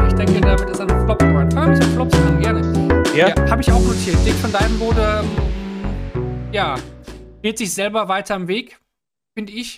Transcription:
0.00 0.34 F#2 loud
0.00 1.18 E3 medium
0.00 1.16 B3 medium
0.00 1.16 F#4 medium
0.00 1.17 G4 medium
0.27 0.48 E3 medium
0.27 0.49 G3 medium
0.27 0.49 F#4 medium
0.27 snare medium
0.27 closed hi-hat soft
0.27 high bongo medium
0.43 0.55 D2 medium
0.43 0.55 B4 medium
0.43 kick loud
0.43 cross-stick loud
0.58 closed hi-hat medium
0.74 high bongo medium
0.89 1.14 B1 loud
0.89 1.02 A4 medium
0.89 closed hi-hat soft
0.89 low bongo medium
1.20 2.09 E2 loud
1.20 1.41 E3 loud
1.20 3.50 G3 medium
1.20 1.41 C#4 medium
1.20 3.50 C#4 medium
1.20 3.50 E4 medium
1.20 1.41 G4 loud
1.20 1.46 E5 loud
1.20 closed hi-hat medium
1.51 closed hi-hat medium
1.66 1.88 E3 medium
1.66 1.88 C#4 medium
1.66 1.88 G4 medium
1.66 1.92 C#5 medium
1.82 snare loud
1.82 clap medium
1.82 closed hi-hat medium
2.13 2.45 D2 loud
2.13 2.34 E3 medium
2.13 2.34 C#4 medium
2.13 2.34 G4 medium
2.13 2.38 B4 medium
2.13 snare loud
2.13 clap loud
2.13 closed hi-hat medium
2.13 low bongo medium
2.28 high bongo medium
2.44 2.81 E2 loud
2.44 2.56 A4 medium
2.44 closed hi-hat medium
2.74 2.96 E3 medium
2.74 2.96 C#4 medium
2.74 2.96 G4 medium
2.74 closed hi-hat soft
2.74 high bongo medium
2.90 3.03 E2 medium
2.90 3.03 B4 medium
2.90 cross-stick loud
3.05 snare loud
3.05 clap medium
3.05 closed hi-hat medium
3.21 high bongo medium
3.36 3.61 C#2 medium
3.36 3.49 C#5 medium
3.36 closed hi-hat soft
3.36 low bongo medium
3.67 4.05 F#2 loud
3.67 3.89 E3 medium
3.67 8.58 F#3 medium
3.67 3.89 A3 medium
3.67 6.12 C#4 medium
3.67 6.12 E4 medium
3.67 3.89 F#4 loud
3.67 6.12 A4 medium
3.67 kick loud
3.67 downlifter medium
4.14 4.51 F#2 medium
4.14 4.35 E3 medium
4.14 4.35 A3 medium
4.14 4.35 F#4 medium
4.14 kick medium
4.29 snare loud
4.29 clap medium
4.60 4.81 E3 medium
4.60 4.82 A3 medium
4.60 4.82 F#4 medium
4.60 kick medium
4.60 snare loud
4.60 clap medium
4.91 5.29 E2 loud
4.91 kick medium
5.22 5.43 E3 medium
5.22 5.43 A3 medium
5.22 5.44 F#4 medium
5.22 snare medium
5.38 5.50 C#2 medium
5.38 kick loud
5.38 cross-stick medium
5.84 6.09 F#1 medium
6.15 7.04 B1 loud
6.15 6.36 D3 loud
6.15 8.60 B3 medium
6.15 6.36 B3 medium
6.15 8.60 D4 medium
6.15 6.36 F#4 loud
6.61 6.82 D3 medium
6.61 6.83 B3 medium
6.61 6.83 F#4 medium
6.77 snare loud
6.77 clap medium
7.07 7.40 A1 medium
7.07 7.29 D3 medium
7.07 7.29 B3 medium
7.07 7.29 F#4 medium
7.07 snare loud
7.07 clap medium
7.39 7.76 B1 loud
7.69 7.91 D3 medium
7.69 7.91 B3 medium
7.69 7.91 F#4 medium
7.85 7.97 B1 medium
7.85 cross-stick loud
8.00 snare loud
8.00 clap medium
8.32 8.56 F#1 medium
8.47 snare medium

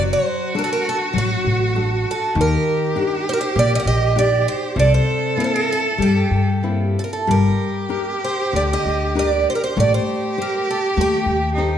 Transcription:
0.00 0.13 F#1 medium
0.00 0.52 F#3 medium
0.00 2.37 F#4 loud
0.13 0.53 C5 medium
0.55 1.03 D4 soft
0.55 1.03 F#4 soft
0.55 1.03 A4 medium
0.55 0.63 A#4 medium
0.64 0.69 A4 medium
0.73 0.87 A#4 medium
0.89 0.96 A4 medium
1.13 1.34 A1 medium
1.13 1.73 F#3 medium
1.18 2.10 F#4 medium
1.45 2.04 A1 medium
1.75 2.23 D4 soft
1.75 2.24 F#4 soft
1.75 2.24 A4 soft
2.11 2.36 A4 medium
2.35 2.55 D#2 loud
2.35 2.93 D#3 medium
2.35 4.78 G4 loud
2.41 3.24 A#4 medium
2.96 3.43 D4 medium
2.96 3.44 D#4 soft
2.96 3.44 G4 medium
3.29 3.33 C5 medium
3.33 3.40 A#4 medium
3.41 3.57 C5 medium
3.55 3.75 A#1 loud
3.55 4.13 A#3 medium
3.55 3.71 D5 loud
3.75 3.79 D#5 medium
3.80 3.85 F#5 medium
3.86 4.45 A#1 medium
3.86 4.18 D#5 medium
4.16 4.64 D4 medium
4.16 4.64 D#4 soft
4.16 4.65 G4 medium
4.16 4.48 D5 loud
4.48 4.78 C5 medium
4.76 4.96 C2 loud
4.76 5.36 C3 medium
4.76 6.97 A4 loud
4.76 4.93 D5 loud
4.94 5.36 C5 medium
5.36 5.87 A#3 soft
5.36 5.87 C4 soft
5.36 5.87 E4 medium
5.36 5.44 A#4 medium
5.44 5.51 C5 medium
5.56 5.71 A#4 medium
5.73 5.80 A4 medium
5.98 6.20 G2 medium
5.98 6.61 G3 medium
6.02 7.01 G4 medium
6.31 6.94 G2 medium
6.63 7.15 A#3 soft
6.63 7.15 C4 soft
6.63 7.16 E4 soft
6.99 7.04 A4 medium
7.04 7.11 A#4 medium
7.13 7.28 A4 medium
7.27 7.49 G1 medium
7.27 7.88 G3 medium
7.27 9.73 G4 loud
7.27 8.24 A#4 medium
7.89 8.40 D4 soft
7.89 8.41 G4 soft
7.89 8.41 A#4 medium
8.24 8.53 C5 medium
8.53 8.74 D2 medium
8.53 9.14 D3 medium
8.53 8.61 D5 medium
8.73 9.19 D#5 medium
8.85 9.45 D2 medium
9.15 9.64 D4 soft
9.15 9.65 G4 soft
9.15 9.65 A#4 medium
9.19 9.49 D5 medium
9.50 9.52 C5 medium
9.55 9.61 A#4 medium
9.64 9.78 C5 medium
9.76 9.97 A1 loud
9.76 10.35 A3 medium
9.76 11.52 G4 loud
9.76 9.94 D5 medium
9.94 10.35 C5 medium
10.38 10.85 G4 soft
10.38 10.86 C5 medium
10.42 10.70 A#4 medium
10.71 10.78 A4 medium
10.97 11.16 D#2 medium
10.97 11.55 A3 medium
11.01 11.77 G4 medium
11.26 11.77 D#2 medium
11.55 11.77 D#4 medium
11.55 11.77 G4 soft
11.55 11.77 A4 soft
11.55 11.77 C5 medium

